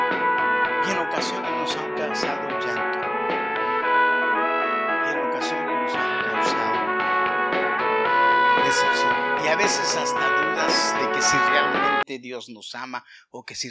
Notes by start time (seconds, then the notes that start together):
Already playing: B3 E4 F#4
0.00 B3 G#4
0.11 B1 B2 F#3 B3 E4 F#4 A4 B4, snare, closed hi-hat
0.38 B1 A3 B3 E4 F#4, kick, closed hi-hat
0.64 B1 F#3 B3 E4 F#4 A4, kick, closed hi-hat
0.90 B1 B3 E4 F#4 G#4, kick, closed hi-hat
1.17 B1 B2 F#3 B3 E4 F#4 A4, snare, closed hi-hat
1.43 E1 B3 D#4 E4 F#4 B4, open hi-hat
1.69 F#1 F#2 C#3 F#3 A3 C#4 F#4, kick, closed hi-hat
1.96 F#1 F#3 A3 C#4 F#4, closed hi-hat
2.10 B3 G#4
2.22 F#1 F#2 C#3 F#3 A3 C#4 F#4 A4, snare, closed hi-hat
2.49 F#1 F#3 A3 C#4 F#4, kick, snare, closed hi-hat
2.75 F#1 F#3 A3 C#4 F#4 A4, kick, closed hi-hat
3.02 F#1 F#3 A3 B3 C#4 F#4 G#4 A4, kick, closed hi-hat
3.29 F#1 F#2 C#3 F#3 A3 C#4 F#4 A4, snare, closed hi-hat
3.54 E1 B3 E4 G#4 B4, kick, open hi-hat
3.81 E3 G#3 B3 E4 G#4 B4
4.08 B3 E4 G#4
4.22 A3 F#4
4.34 E3 B3 E4 G#4 E5
4.60 A3 B3 E4 F#4 G#4
4.87 E3 B3 E4 G#4
5.14 B3 D#4 E4 G#4 B4
5.40 E3 B3 E4 G#4
5.67 B3 D#4 E4 G#4 B4
5.93 F#1 F#2 C#3 F#3 A3 C#4 F#4 A4 C#5 F#5 C#6, kick, crash, tambourine
6.20 F#1 F#3 A3 C#4 F#4, kick, hi-hat pedal, open hi-hat, tambourine
6.34 B3 E4 G#4
6.46 F#1 F#2 C#3 F#3 A3 C#4 F#4 A4, snare, hi-hat pedal, open hi-hat, tambourine
6.73 F#1 F#3 A3 C#4 F#4, snare, hi-hat pedal, open hi-hat, tambourine
6.87 F#4
6.99 F#1 F#3 A3 C#4 F#4 A4, kick, hi-hat pedal, open hi-hat, tambourine
7.26 F#1 F#3 A3 B3 C#4 F#4 G#4, kick, hi-hat pedal, open hi-hat
7.52 F#1 F#2 C#3 F#3 A3 C#4 F#4 A4, snare, hi-hat pedal, open hi-hat, tambourine
7.79 F#1 F#3 A3 C#4 D#4 F#4 A4 B4, hi-hat pedal, open hi-hat, tambourine
8.05 C#2 C#3 F3 G#3 B3 C#4 F4 G#4 B4 F5 B5, kick, hi-hat pedal, open hi-hat, tambourine
8.31 C#2 B3 C#4 G#4, kick, hi-hat pedal, open hi-hat, tambourine
8.44 A3 F#4
8.57 C#2 C#3 F3 B3 C#4 G#4, snare, hi-hat pedal, open hi-hat, tambourine
8.83 C#2 G#3 B3 C#4 F4 G#4, hi-hat pedal, open hi-hat, tambourine
9.10 C#2 F3 B3 C#4 G#4, kick, hi-hat pedal, open hi-hat, tambourine
9.36 C#2 A3 B3 C#4 F#4 G#4, kick, hi-hat pedal, open hi-hat
9.62 C#2 C#3 F3 B3 C#4 G#4, snare, hi-hat pedal, open hi-hat, tambourine
9.89 C#2 B3 C#4 D#4 G#4 B4, kick, hi-hat pedal, open hi-hat, tambourine
10.16 F#1 F#2 C#3 F#3 A3 C#4 F#4 A4 F#5 C#6, kick, hi-hat pedal, open hi-hat
10.42 F#1 F#3 A3 C#4 F#4, kick, hi-hat pedal, open hi-hat, tambourine
10.56 B3 E4 G#4
10.68 F#1 F#2 C#3 F#3 A3 C#4 F#4 A4, snare, hi-hat pedal, open hi-hat, tambourine
10.95 F#1 F#3 A3 C#4 F#4, snare, hi-hat pedal, open hi-hat, tambourine
11.09 F#4
11.21 F#1 F#3 A3 C#4 F#4 A4, kick, hi-hat pedal, open hi-hat, tambourine
11.47 F#1 F#3 A3 B3 C#4 F#4 G#4, kick, hi-hat pedal, open hi-hat, tambourine
11.74 F#1 F#2 C#3 F#3 A3 C#4 F#4 G#4 A4, snare, hi-hat pedal, open hi-hat, tambourine